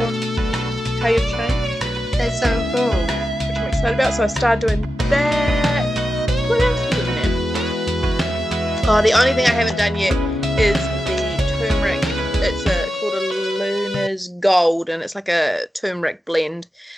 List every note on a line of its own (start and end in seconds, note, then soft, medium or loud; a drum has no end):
0.00 0.50 B2 medium
0.00 2.09 A3 medium
0.00 2.09 B3 medium
0.00 2.10 D4 medium
0.00 2.13 F#4 medium
0.00 0.52 A4 medium
0.06 muted clean electric guitar stroke soft
0.22 muted clean electric guitar stroke soft
0.22 closed hi-hat medium
0.37 0.49 B1 medium
0.37 0.51 A3 medium
0.37 0.51 D4 medium
0.37 0.50 F#4 medium
0.37 0.50 B4 medium
0.37 kick medium
0.53 0.77 B1 medium
0.53 0.70 A3 medium
0.53 0.70 D4 medium
0.53 0.69 F#4 medium
0.53 1.19 A4 medium
0.53 0.68 B4 medium
0.53 cross-stick loud
0.53 closed hi-hat medium
0.70 muted clean electric guitar stroke soft
0.85 1.09 B1 medium
0.85 muted clean electric guitar stroke soft
0.85 closed hi-hat medium
1.01 1.15 A3 medium
1.01 1.14 D4 soft
1.01 1.14 F#4 medium
1.01 1.14 B4 medium
1.17 1.41 B1 loud
1.17 1.64 D5 loud
1.17 muted clean electric guitar stroke soft
1.17 kick medium
1.17 closed hi-hat medium
1.33 1.47 A3 soft
1.33 1.47 D4 medium
1.33 1.46 F#4 medium
1.33 1.46 B4 medium
1.49 1.72 B1 medium
1.49 1.65 A3 medium
1.49 1.65 D4 medium
1.49 1.64 F#4 medium
1.49 1.64 B4 medium
1.49 kick medium
1.49 closed hi-hat medium
1.64 1.82 C#5 loud
1.64 muted clean electric guitar stroke soft
1.80 2.04 B1 medium
1.80 2.11 B4 medium
1.80 muted clean electric guitar stroke soft
1.80 cross-stick loud
1.80 closed hi-hat medium
1.96 muted clean electric guitar stroke soft
2.13 2.36 B1 loud
2.13 4.33 E5 medium
2.13 kick medium
2.13 closed hi-hat medium
2.28 muted clean electric guitar stroke soft
2.44 2.68 C#2 loud
2.44 3.37 C#3 medium
2.44 4.96 G#3 medium
2.44 2.61 B3 medium
2.44 4.96 B3 medium
2.44 4.97 C#4 medium
2.44 2.60 E4 medium
2.44 4.97 E4 medium
2.44 2.60 G#4 medium
2.44 2.59 B4 medium
2.44 kick loud
2.44 closed hi-hat medium
2.60 muted clean electric guitar stroke soft
2.76 muted clean electric guitar stroke soft
2.76 closed hi-hat medium
2.92 3.04 C#2 medium
2.92 3.06 B3 soft
2.92 3.06 E4 soft
2.92 3.05 G#4 medium
2.92 3.05 B4 medium
2.92 kick medium
3.08 3.32 C#2 medium
3.08 3.24 B3 medium
3.08 3.24 E4 medium
3.08 3.23 G#4 medium
3.08 3.23 B4 medium
3.08 cross-stick loud
3.08 closed hi-hat medium
3.24 muted clean electric guitar stroke soft
3.40 3.64 C#2 medium
3.40 muted clean electric guitar stroke soft
3.40 closed hi-hat medium
3.56 3.70 B3 soft
3.56 3.69 E4 medium
3.56 3.69 G#4 medium
3.56 3.69 B4 medium
3.72 3.95 C#2 medium
3.72 muted clean electric guitar stroke soft
3.72 kick medium
3.72 closed hi-hat medium
3.88 4.02 B3 soft
3.88 4.01 E4 medium
3.88 4.01 G#4 soft
3.88 4.01 B4 medium
4.04 4.27 C#2 medium
4.04 4.20 B3 medium
4.04 4.20 E4 medium
4.04 4.19 G#4 medium
4.04 4.19 B4 medium
4.04 closed hi-hat medium
4.20 muted clean electric guitar stroke soft
4.36 4.59 C#2 medium
4.36 muted clean electric guitar stroke soft
4.36 cross-stick loud
4.36 closed hi-hat medium
4.51 muted clean electric guitar stroke soft
4.68 4.91 C#2 medium
4.68 kick medium
4.68 closed hi-hat medium
4.83 muted clean electric guitar stroke soft
4.99 5.23 B1 loud
4.99 5.92 B2 medium
4.99 7.19 A3 medium
4.99 5.16 A3 medium
4.99 7.21 A3 medium
4.99 7.21 B3 medium
4.99 7.19 B3 medium
4.99 7.21 D#4 medium
4.99 5.15 D#4 medium
4.99 7.20 D#4 medium
4.99 5.15 F#4 medium
4.99 7.20 F#4 medium
4.99 5.14 B4 loud
4.99 kick loud
4.99 closed hi-hat medium
4.99 crash medium
4.99 cowbell medium
5.15 muted clean electric guitar stroke soft
5.31 5.55 B1 medium
5.31 6.24 D#5 medium
5.31 muted clean electric guitar stroke soft
5.31 closed hi-hat medium
5.48 5.61 A3 soft
5.48 5.61 D#4 medium
5.48 5.61 F#4 medium
5.48 5.61 B4 medium
5.48 kick medium
5.64 5.87 B1 medium
5.64 muted clean electric guitar stroke soft
5.64 snare loud
5.64 closed hi-hat medium
5.64 cowbell medium
5.80 muted clean electric guitar stroke soft
5.96 6.19 B1 medium
5.96 6.12 A3 medium
5.96 6.12 D#4 medium
5.96 6.11 F#4 medium
5.96 6.11 B4 loud
5.96 closed hi-hat medium
6.12 6.25 A3 medium
6.12 6.25 D#4 medium
6.12 6.25 F#4 medium
6.12 6.25 B4 medium
6.28 6.51 B1 medium
6.28 6.92 C#5 medium
6.28 kick medium
6.28 closed hi-hat medium
6.28 cowbell medium
6.44 muted clean electric guitar stroke soft
6.60 6.83 B1 medium
6.60 6.76 A3 medium
6.60 6.76 D#4 medium
6.60 6.75 F#4 medium
6.60 6.75 B4 medium
6.60 kick medium
6.60 closed hi-hat medium
6.76 6.89 A3 medium
6.76 6.89 D#4 medium
6.76 6.89 F#4 medium
6.76 6.88 B4 medium
6.92 7.15 B1 loud
6.92 7.54 B4 medium
6.92 snare loud
6.92 closed hi-hat medium
6.92 cowbell medium
7.07 7.23 A3 medium
7.07 7.23 D#4 medium
7.07 7.23 F#4 medium
7.07 7.23 B4 medium
7.23 7.70 E2 medium
7.23 10.08 E3 medium
7.23 8.16 E3 medium
7.23 9.75 G#3 medium
7.23 7.36 G#3 medium
7.23 9.75 B3 medium
7.23 12.62 E4 medium
7.23 7.36 E4 medium
7.23 9.75 E4 medium
7.23 10.08 F#4 medium
7.23 7.37 F#4 medium
7.23 9.76 F#4 medium
7.23 12.62 G#4 medium
7.23 12.62 B4 medium
7.23 7.37 B4 medium
7.23 kick loud
7.23 closed hi-hat medium
7.55 7.71 G#3 medium
7.55 7.71 E4 medium
7.55 7.71 F#4 medium
7.55 8.21 B4 loud
7.55 7.70 B4 loud
7.55 closed hi-hat medium
7.55 cowbell medium
7.71 muted clean electric guitar stroke soft
7.87 8.10 E2 medium
7.87 muted clean electric guitar stroke soft
7.87 closed hi-hat medium
8.03 8.17 G#3 medium
8.03 8.16 E4 medium
8.03 8.16 F#4 medium
8.03 8.16 B4 medium
8.03 kick loud
8.19 8.42 E2 medium
8.19 9.75 E5 medium
8.19 snare loud
8.19 closed hi-hat medium
8.19 cowbell medium
8.35 muted clean electric guitar stroke soft
8.51 8.74 E2 medium
8.51 8.67 G#3 medium
8.51 8.67 E4 medium
8.51 8.66 F#4 medium
8.51 8.65 B4 medium
8.51 closed hi-hat medium
8.67 8.81 G#3 medium
8.67 8.80 E4 medium
8.67 8.80 F#4 medium
8.67 8.80 B4 medium
8.83 9.06 E2 medium
8.83 kick medium
8.83 closed hi-hat medium
8.83 cowbell medium
8.99 muted clean electric guitar stroke soft
9.15 9.38 E2 medium
9.15 9.31 G#3 medium
9.15 9.31 E4 medium
9.15 9.31 F#4 medium
9.15 9.30 B4 medium
9.15 9.30 F#5 medium
9.15 closed hi-hat medium
9.31 9.46 E5 medium
9.31 muted clean electric guitar stroke soft
9.47 9.70 E2 loud
9.47 9.77 G#5 medium
9.47 muted clean electric guitar stroke soft
9.47 snare loud
9.47 closed hi-hat medium
9.47 cowbell medium
9.63 muted clean electric guitar stroke soft
9.79 10.02 E2 loud
9.79 10.09 B5 medium
9.79 closed hi-hat medium
9.95 muted clean electric guitar stroke soft
10.10 10.34 C#2 loud
10.10 11.03 C#3 medium
10.10 12.64 C#3 medium
10.10 10.27 G#3 medium
10.10 11.67 B3 medium
10.10 11.67 C#4 medium
10.10 12.64 C#4 medium
10.10 10.26 C#4 medium
10.10 11.67 E4 medium
10.10 10.26 E4 medium
10.10 11.68 G#4 medium
10.10 10.25 B4 medium
10.10 kick loud
10.10 closed hi-hat medium
10.10 cowbell medium
10.26 muted clean electric guitar stroke soft
10.42 10.66 C#2 medium
10.42 11.42 E5 loud
10.42 muted clean electric guitar stroke soft
10.42 closed hi-hat medium
10.58 10.72 G#3 medium
10.58 10.72 C#4 medium
10.58 10.71 E4 medium
10.58 10.71 B4 medium
10.58 kick medium
10.74 10.98 C#2 loud
10.74 snare loud
10.74 closed hi-hat loud
10.74 cowbell medium
10.90 muted clean electric guitar stroke soft
11.06 11.30 C#2 loud
11.06 11.22 G#3 medium
11.06 11.21 C#4 medium
11.06 11.21 E4 medium
11.06 11.20 B4 medium
11.06 closed hi-hat medium
11.22 11.36 G#3 medium
11.22 11.35 C#4 medium
11.22 11.35 E4 medium
11.22 11.35 B4 medium
11.38 11.62 C#2 medium
11.38 12.04 C#5 loud
11.38 muted clean electric guitar stroke soft
11.38 kick medium
11.38 closed hi-hat medium
11.38 cowbell medium
11.54 muted clean electric guitar stroke soft
11.70 11.93 C#2 medium
11.70 11.86 G#3 medium
11.70 12.66 B3 soft
11.70 12.66 C#4 soft
11.70 11.85 C#4 medium
11.70 12.66 E4 soft
11.70 11.85 E4 medium
11.70 12.66 G#4 medium
11.70 11.84 B4 medium
11.70 kick loud
11.70 closed hi-hat medium
11.85 11.99 G#3 medium
11.85 11.99 C#4 medium
11.85 11.99 E4 medium
11.85 11.99 B4 medium
12.02 12.25 C#2 loud
12.02 12.63 B4 medium
12.02 snare loud
12.02 closed hi-hat medium
12.02 cowbell medium
12.18 12.32 G#3 medium
12.18 12.33 C#4 medium
12.18 12.34 E4 medium
12.18 12.34 B4 medium
12.34 12.57 C#2 loud
12.34 12.47 G#3 medium
12.34 12.47 C#4 medium
12.34 12.47 E4 medium
12.34 12.48 B4 medium
12.34 kick medium
12.34 closed hi-hat medium
12.50 muted clean electric guitar stroke soft
12.66 13.31 C#5 medium
12.66 kick loud
12.66 snare medium
13.31 14.08 B4 medium
13.94 high tom medium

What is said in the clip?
you're how you've changed, That's so cool. which I'm excited about. So I started doing that. What else was in there? Oh, the only thing I haven't done yet is the turmeric. It's a called a Luna's Gold, and it's like a turmeric blend.